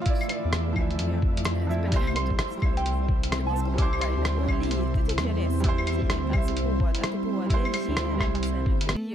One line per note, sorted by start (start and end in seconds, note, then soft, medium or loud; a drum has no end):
0.00 0.76 E3 medium
0.00 0.72 F3 medium
0.00 1.88 A3 medium
0.00 0.06 E4 medium
0.00 8.97 E4 medium
0.00 1.94 F4 loud
0.00 0.10 D5 loud
0.00 1.88 D5 medium
0.00 0.80 E5 medium
0.00 8.97 E6 medium
0.06 0.74 E4 medium
0.06 0.75 D5 loud
0.06 kick loud
0.06 closed hi-hat medium
0.21 claves medium
0.29 closed hi-hat medium
0.29 claves medium
0.44 0.75 E2 medium
0.53 cross-stick loud
0.53 closed hi-hat medium
0.72 0.98 D2 medium
0.72 1.67 E3 medium
0.72 1.65 F3 medium
0.72 kick medium
0.72 claves medium
0.80 1.69 E5 medium
0.91 closed hi-hat soft
0.99 1.91 F2 medium
0.99 closed hi-hat medium
1.22 kick loud
1.37 closed hi-hat medium
1.45 cross-stick loud
1.45 closed hi-hat medium
1.67 1.89 F3 medium
1.67 1.90 E4 medium
1.67 1.91 E5 medium
1.88 2.56 G3 loud
1.88 2.60 E4 medium
1.92 2.38 C2 loud
1.92 8.97 G3 medium
1.92 8.97 C4 medium
1.92 8.97 E4 medium
1.92 8.97 C5 medium
1.92 kick loud
1.92 closed hi-hat medium
1.96 2.62 C5 loud
2.07 claves medium
2.16 2.40 C6 medium
2.16 closed hi-hat medium
2.16 claves medium
2.30 kick medium
2.39 cross-stick loud
2.39 closed hi-hat medium
2.57 3.72 G3 medium
2.61 3.07 C2 medium
2.61 3.76 E4 medium
2.61 3.78 E5 medium
2.61 kick loud
2.61 claves medium
2.77 3.01 G5 medium
2.77 closed hi-hat soft
2.86 closed hi-hat medium
3.08 4.14 C2 medium
3.08 kick loud
3.23 closed hi-hat medium
3.32 cross-stick loud
3.32 closed hi-hat medium
3.47 3.71 A5 medium
3.74 4.42 G3 loud
3.74 4.46 E4 medium
3.78 4.48 C5 loud
3.78 4.00 D6 medium
3.78 kick loud
3.78 closed hi-hat medium
3.93 claves medium
4.01 4.48 C6 medium
4.01 closed hi-hat medium
4.01 claves medium
4.16 4.47 D2 medium
4.25 cross-stick loud
4.25 closed hi-hat medium
4.43 5.59 G3 medium
4.48 5.19 C2 medium
4.48 5.62 E4 medium
4.48 5.64 E5 medium
4.48 kick medium
4.48 claves medium
4.63 closed hi-hat soft
4.71 closed hi-hat medium
4.94 kick loud
5.09 closed hi-hat medium
5.18 6.00 E2 medium
5.18 cross-stick loud
5.18 closed hi-hat medium
5.60 6.28 G3 loud
5.60 kick loud
5.60 closed hi-hat medium
5.64 6.32 E4 loud
5.68 6.34 C5 loud
5.78 claves medium
5.87 closed hi-hat medium
5.87 claves medium
6.02 6.33 D2 medium
6.02 kick medium
6.10 cross-stick loud
6.10 closed hi-hat medium
6.30 7.44 G3 medium
6.30 claves medium
6.34 6.79 C2 medium
6.34 7.48 E4 medium
6.34 7.50 E5 medium
6.34 kick loud
6.48 closed hi-hat soft
6.57 closed hi-hat medium
6.80 kick loud
6.95 closed hi-hat medium
7.04 cross-stick loud
7.04 closed hi-hat medium
7.46 8.14 G3 loud
7.46 8.18 E4 loud
7.46 kick loud
7.50 8.20 C5 loud
7.50 closed hi-hat medium
7.65 claves medium
7.74 closed hi-hat medium
7.74 claves medium
7.88 8.19 D2 medium
7.97 cross-stick loud
7.97 closed hi-hat medium
8.15 8.97 G3 medium
8.19 8.68 C2 medium
8.19 8.97 E4 medium
8.19 kick medium
8.19 cross-stick medium
8.19 claves medium
8.23 8.97 E5 medium
8.35 closed hi-hat soft
8.43 closed hi-hat medium
8.66 8.97 G1 loud
8.66 kick loud
8.81 closed hi-hat medium
8.89 cross-stick loud
8.89 closed hi-hat medium